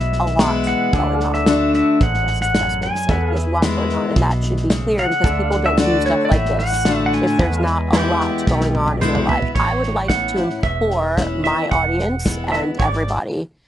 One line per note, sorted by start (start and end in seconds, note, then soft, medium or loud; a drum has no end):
0.00 0.73 B1 medium
0.00 0.88 B2 medium
0.00 0.91 G#4 medium
0.00 0.92 B4 medium
0.00 0.67 E5 medium
0.00 0.92 E5 medium
0.13 snare soft
0.26 snare soft
0.39 0.91 E3 medium
0.39 0.91 G#3 medium
0.39 0.91 B3 loud
0.39 0.92 E4 loud
0.39 snare loud
0.39 hi-hat pedal medium
0.66 1.30 F#5 medium
0.66 snare soft
0.93 1.81 D2 medium
0.93 1.46 D3 medium
0.93 1.14 G#4 medium
0.93 3.08 D5 medium
0.93 1.21 E5 medium
0.93 kick loud
0.93 snare soft
1.14 3.07 A4 medium
1.20 3.08 F#5 medium
1.20 snare soft
1.34 1.71 E5 medium
1.34 snare soft
1.46 1.98 D3 medium
1.46 1.98 A3 medium
1.46 1.99 D4 loud
1.46 1.99 F#4 loud
1.46 snare loud
1.46 hi-hat pedal medium
1.74 2.02 E5 medium
1.74 snare soft
2.00 2.89 A1 medium
2.00 2.52 G#2 medium
2.00 2.40 F#5 medium
2.00 kick loud
2.00 snare soft
2.14 snare soft
2.27 snare soft
2.41 2.83 F#5 medium
2.41 snare soft
2.55 3.06 F#2 medium
2.55 snare loud
2.55 hi-hat pedal medium
2.81 3.59 G#5 medium
2.81 snare soft
2.95 snare soft
3.09 3.97 E2 loud
3.09 4.11 E2 medium
3.09 3.29 A4 medium
3.09 5.23 B4 medium
3.09 3.36 F#5 medium
3.09 kick loud
3.09 snare soft
3.29 5.22 G#4 medium
3.36 5.23 E5 medium
3.36 snare soft
3.62 4.14 E3 medium
3.62 4.14 G#3 loud
3.62 4.15 B3 medium
3.62 4.15 E4 medium
3.62 snare loud
3.62 hi-hat pedal medium
3.89 snare soft
4.16 5.04 B1 medium
4.16 4.67 B2 medium
4.16 kick loud
4.16 snare soft
4.30 snare soft
4.43 snare soft
4.57 snare soft
4.70 5.21 C#3 loud
4.70 snare loud
4.70 hi-hat pedal medium
4.97 5.68 F#5 loud
4.97 snare soft
5.11 snare soft
5.24 6.12 D2 medium
5.24 5.76 D3 medium
5.24 7.38 A4 medium
5.24 7.38 D5 medium
5.24 5.52 E5 medium
5.24 kick loud
5.24 snare soft
5.51 7.39 F#5 medium
5.51 snare soft
5.66 5.79 E5 medium
5.77 6.29 D3 loud
5.77 6.29 A3 medium
5.77 6.30 D4 medium
5.77 6.30 F#4 loud
5.77 6.05 D5 medium
5.77 snare loud
5.77 hi-hat pedal medium
6.05 6.24 C#5 medium
6.05 snare soft
6.25 6.32 D5 medium
6.32 7.19 A1 medium
6.32 7.34 A2 loud
6.32 6.58 E5 medium
6.32 kick loud
6.32 snare soft
6.46 snare soft
6.59 7.05 F#5 loud
6.59 snare soft
6.72 snare soft
6.85 7.37 D3 medium
6.85 7.37 A3 loud
6.85 7.38 D4 loud
6.85 7.38 F#4 loud
6.85 snare loud
6.85 hi-hat pedal medium
7.06 7.13 F#5 medium
7.13 8.98 G#5 loud
7.13 snare soft
7.26 snare soft
7.39 8.27 E2 medium
7.39 8.42 E2 medium
7.39 7.59 A3 medium
7.39 9.53 B4 medium
7.39 7.66 F#5 medium
7.39 kick loud
7.39 snare soft
7.59 9.53 G#3 medium
7.66 9.54 E5 medium
7.66 snare soft
7.93 8.45 E3 medium
7.93 8.45 G#3 medium
7.93 8.45 B3 medium
7.93 8.46 E4 medium
7.93 8.98 G4 loud
7.93 snare loud
7.93 hi-hat pedal medium
8.21 snare soft
8.47 9.35 B1 medium
8.47 9.50 B2 medium
8.47 kick loud
8.47 snare medium
8.61 snare medium
8.75 high tom medium
8.88 high tom medium
9.01 9.27 E3 medium
9.01 9.28 G#3 medium
9.01 9.28 B3 loud
9.01 9.27 E4 loud
9.01 9.28 C5 medium
9.01 hi-hat pedal medium
9.01 mid tom medium
9.15 mid tom medium
9.28 9.55 B3 medium
9.28 9.54 E4 medium
9.28 9.54 E5 medium
9.28 floor tom loud
9.42 floor tom medium
9.55 10.43 A1 medium
9.55 10.58 A2 medium
9.55 10.08 C#5 medium
9.55 kick loud
9.55 snare soft
9.55 crash medium
9.83 snare soft
10.08 10.35 E3 medium
10.08 10.35 B3 soft
10.08 10.36 C#4 medium
10.08 10.35 E4 medium
10.08 10.63 F#5 medium
10.08 kick medium
10.08 snare medium
10.08 hi-hat pedal medium
10.36 10.63 C#4 soft
10.36 10.62 E4 medium
10.36 snare soft
10.50 snare soft
10.63 11.51 E1 medium
10.63 11.66 E2 medium
10.63 11.43 E5 medium
10.63 kick loud
10.63 snare soft
10.91 snare soft
11.17 11.68 E3 soft
11.17 11.69 B3 medium
11.17 11.69 C#4 medium
11.17 11.70 E4 medium
11.17 kick medium
11.17 snare medium
11.17 hi-hat pedal medium
11.44 11.71 E5 medium
11.44 snare soft
11.71 12.60 E1 medium
11.71 12.74 E2 medium
11.71 12.48 F#5 medium
11.71 kick medium
11.71 snare soft
11.99 snare soft
12.24 12.76 E3 medium
12.24 12.77 G#3 medium
12.24 12.77 B3 medium
12.24 12.77 E4 medium
12.24 kick medium
12.24 snare medium
12.24 hi-hat pedal medium
12.52 12.59 E5 medium
12.52 snare soft
12.79 13.20 G#1 medium
12.79 13.20 G#2 medium
12.79 13.20 D5 medium
12.79 kick loud
12.79 snare soft
12.93 snare soft
13.07 snare soft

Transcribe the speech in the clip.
a lot going on. I guess is the best way to say it. He has a lot going on, and that should be clear because people don't do stuff like this if there's not a lot going on in their lives. I would like to implore my audience and everybody